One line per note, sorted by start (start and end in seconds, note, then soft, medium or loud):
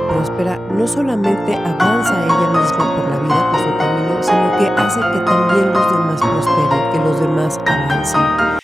0.00 0.14 F1 medium
0.00 0.14 F2 medium
0.00 0.14 F3 soft
0.00 0.14 A3 soft
0.00 0.15 C4 soft
0.00 0.11 C5 medium
0.00 0.15 D5 loud
0.09 1.78 A#1 soft
0.09 1.78 A#2 medium
0.09 1.54 A#4 medium
0.69 1.23 F3 soft
0.69 1.23 A#3 soft
0.69 1.23 D4 medium
1.24 1.78 F3 soft
1.24 1.78 A#3 soft
1.24 1.78 D4 soft
1.24 1.52 A4 medium
1.24 1.52 F5 medium
1.24 1.54 A5 loud
1.53 1.79 G4 medium
1.53 1.81 G5 medium
1.80 2.06 A#1 medium
1.80 2.06 A#2 medium
1.80 2.04 F#5 medium
1.80 2.05 C#6 medium
1.80 2.06 F#6 loud
2.06 2.30 F3 medium
2.06 2.30 A#3 medium
2.06 2.30 C#4 medium
2.06 2.30 F5 medium
2.06 2.31 F6 loud
2.29 2.54 F3 medium
2.29 2.55 A#3 medium
2.29 2.54 C#4 medium
2.29 2.54 C#5 medium
2.29 2.54 A#5 medium
2.29 2.56 C#6 loud
2.54 2.80 F3 medium
2.54 2.80 A#3 medium
2.54 2.80 C#4 medium
2.54 2.80 D#5 medium
2.54 2.81 D#6 loud
2.80 3.05 F3 medium
2.80 3.05 A#3 medium
2.80 3.05 C#4 medium
2.80 3.28 C#5 medium
2.80 3.28 A#5 medium
2.80 3.31 C#6 loud
3.07 3.30 F3 soft
3.07 3.30 A#3 medium
3.07 3.30 C#4 medium
3.30 3.55 A#1 medium
3.30 3.56 A#2 medium
3.30 3.55 C5 medium
3.30 3.54 F#5 medium
3.30 3.55 C6 loud
3.54 3.79 F#3 medium
3.54 3.79 C4 medium
3.54 3.79 D#4 medium
3.54 3.79 A#4 medium
3.54 3.80 A#5 loud
3.80 4.04 F#3 soft
3.80 4.04 C4 medium
3.80 4.05 D#4 medium
3.80 4.27 F#4 medium
3.80 4.27 D#5 medium
3.80 4.30 F#5 loud
4.06 4.28 F#3 soft
4.06 4.28 C4 medium
4.06 4.28 D#4 medium
4.28 4.52 F#3 soft
4.28 4.52 C4 medium
4.28 4.53 D#4 medium
4.28 4.52 G#4 medium
4.28 4.52 D#5 medium
4.28 4.53 G#5 loud
4.53 4.77 F#3 medium
4.53 4.77 C4 medium
4.53 4.77 D#4 medium
4.53 4.77 F#4 medium
4.53 4.77 F#5 medium
4.77 5.02 A1 medium
4.77 5.03 A2 medium
4.77 5.01 F#5 medium
4.77 5.01 D#6 medium
4.77 5.02 F#6 loud
5.02 5.25 F3 medium
5.02 5.26 C4 medium
5.02 5.26 F4 medium
5.02 5.25 F5 medium
5.02 5.27 F6 loud
5.27 5.50 F3 medium
5.27 5.50 C4 medium
5.27 5.50 F4 medium
5.27 5.50 D#5 medium
5.27 5.50 C6 medium
5.27 5.51 D#6 loud
5.49 5.74 F3 medium
5.49 5.74 C4 soft
5.49 5.74 F4 medium
5.49 5.74 F5 medium
5.49 5.75 F6 loud
5.75 5.99 F3 medium
5.75 5.99 C4 soft
5.75 5.99 F4 medium
5.75 6.21 D#5 medium
5.75 6.21 C6 medium
5.75 6.24 D#6 loud
6.01 6.22 F3 medium
6.01 6.23 C4 medium
6.01 6.23 F4 medium
6.21 6.48 A#1 medium
6.21 6.48 A#2 medium
6.21 6.46 C#5 medium
6.21 6.46 A#5 medium
6.21 6.48 C#6 loud
6.46 6.71 F3 medium
6.46 6.71 C#4 medium
6.46 6.71 F4 medium
6.46 6.71 C5 medium
6.46 6.72 C6 loud
6.71 6.95 F3 medium
6.71 6.95 C#4 medium
6.71 6.96 F4 medium
6.71 7.17 A#4 medium
6.71 7.17 F5 medium
6.71 7.20 A#5 loud
6.98 7.19 F3 medium
6.98 7.19 C#4 medium
6.98 7.19 F4 medium
7.20 7.42 F3 medium
7.20 7.42 C#4 medium
7.20 7.43 F4 medium
7.46 7.67 F3 medium
7.46 7.67 C#4 medium
7.46 7.67 F4 medium
7.67 7.92 D#1 medium
7.67 7.92 D#2 medium
7.67 7.90 A#5 medium
7.67 7.88 G6 medium
7.67 7.91 A#6 loud
7.90 8.14 G3 medium
7.90 8.14 A#3 medium
7.90 8.14 D#4 medium
7.90 8.14 G5 medium
7.90 8.15 G6 loud
8.14 8.37 G3 medium
8.14 8.38 A#3 medium
8.14 8.38 D#4 medium
8.14 8.38 D#5 medium
8.14 8.38 A#5 medium
8.14 8.39 D#6 loud
8.38 8.59 G3 medium
8.38 8.59 A#3 medium
8.38 8.59 D#4 medium
8.38 8.59 F5 medium
8.38 8.59 F6 loud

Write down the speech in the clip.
próspera no solamente avanza ella misma por la vida, por su camino, sino que hace que también los demás prosperen, que los demás avancen.